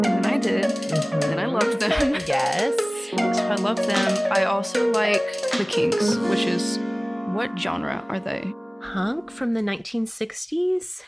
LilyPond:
<<
  \new Staff \with { instrumentName = "Synth pluck" } { \time 4/4 \key bes \minor \tempo 4 = 153 f''8 ees''4 des''8. ees''8 des''16 des''4 | bes'8. ees''16 des''8. c''8. bes'8 aes'8 r8 | f''8 ees''4 des''8. ees''8 des''16 des''4 | bes'8. ees''16 des''8. c''8. bes'8 aes'8 bes'8~ |
bes'2. r4 | r1 | }
  \new Staff \with { instrumentName = "Grand piano" } { \time 4/4 \key bes \minor <aes bes des' f'>1~ | <aes bes des' f'>1 | <ges bes ees' ges'>1~ | <ges bes ees' ges'>2.~ <ges bes ees' ges'>8 <aes bes des' f'>8~ |
<aes bes des' f'>1~ | <aes bes des' f'>1 | }
  \new DrumStaff \with { instrumentName = "Drums" } \drummode { \time 4/4 hh8 hh8 \tuplet 3/2 { hh16 r16 r16 hh16 hh16 hh16 hh16 hh16 hh16 hh16 r16 r16 } hh4 | hh8 hh8 \tuplet 3/2 { hh16 r16 r16 hh16 hh16 hh16 hh16 hh16 hh16 hh16 r16 r16 } hh4 | hh8 hh8 \tuplet 3/2 { hh16 r16 r16 hh16 hh16 hh16 <hc hh sn>16 hh16 hh16 hh16 r16 r16 } hh4 | hh8 hh8 hh8 hh32 hh32 hh32 hh32 <hc hh sn>8 hh8 hh8 <cymc bd>8 |
r4 r4 r4 r4 | r4 r4 r4 r4 | }
>>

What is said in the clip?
And then I did. And then I Mhm. loved them. Yes. so I love them. I also like The Kinks, which is what genre are they? Hunk from the 1960s.